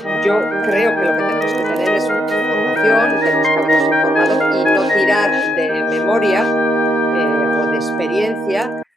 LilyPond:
<<
  \new Staff \with { instrumentName = "Oboe" } { \time 3/4 \key ees \major \tempo 4 = 123 ees''8 f''8 g''8 aes''8 g''8 d''8 | ees''8 ces''8 ees''8 f''8 ees''4 | g''8 aes''8 bes''8 c'''8 bes''8 g''8 | aes''8 f''8 aes''8 bes''8 aes''4 |
g''2.~ | g''2. | }
  \new Staff \with { instrumentName = "Flute" } { \time 3/4 \key ees \major g''16 ees''16 g''16 ees''16 g''16 ees''16 g''16 ees''16 g''16 ees''16 g''16 ees''16 | ces''16 ees''16 ces''16 ees''16 ces''16 ees''16 ces''16 ees''16 ces''16 ees''16 ces''16 ees''16 | des''16 ees''16 des''16 ees''16 des''16 ees''16 des''16 ees''16 des''16 ees''16 des''16 ees''16 | c''16 ees''16 c''16 ees''16 c''16 ees''16 c''16 ees''16 c''16 ees''16 c''16 ees''16 |
ees''2.~ | ees''2. | }
  \new Staff \with { instrumentName = "Clarinet" } { \time 3/4 \key ees \major g'16 bes'16 g'16 bes'16 g'16 bes'16 g'16 bes'16 g'16 bes'16 g'16 bes'16 | aes'16 ces''16 aes'16 ces''16 aes'16 ces''16 aes'16 ces''16 aes'16 ces''16 aes'16 ces''16 | bes'16 g'16 bes'16 g'16 bes'16 g'16 bes'16 g'16 bes'16 g'16 bes'16 g'16 | aes'16 c''16 aes'16 c''16 aes'16 c''16 aes'16 c''16 aes'16 c''16 aes'16 c''16 |
g'2.~ | g'2. | }
  \new Staff \with { instrumentName = "French horn" } { \time 3/4 \key ees \major g16 bes16 g16 bes16 g16 bes16 g16 bes16 g16 bes16 g16 bes16 | aes16 ces'16 aes16 ces'16 aes16 ces'16 aes16 ces'16 aes16 ces'16 aes16 ces'16 | ees'16 des'16 ees'16 des'16 ees'16 des'16 ees'16 des'16 ees'16 des'16 ees'16 des'16 | ees'16 c'16 ees'16 c'16 ees'16 c'16 ees'16 c'16 ees'16 c'16 ees'16 c'16 |
bes2.~ | bes2. | }
  \new Staff \with { instrumentName = "Bassoon" } { \clef bass \time 3/4 \key ees \major ees2.~ | ees2. | ees2.~ | ees2~ ees8 r8 |
ees2.~ | ees2. | }
>>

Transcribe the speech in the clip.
yo creo que lo que tenemos que tener es formación, tenemos que habernos informado y no tirar de memoria eh, o de experiencia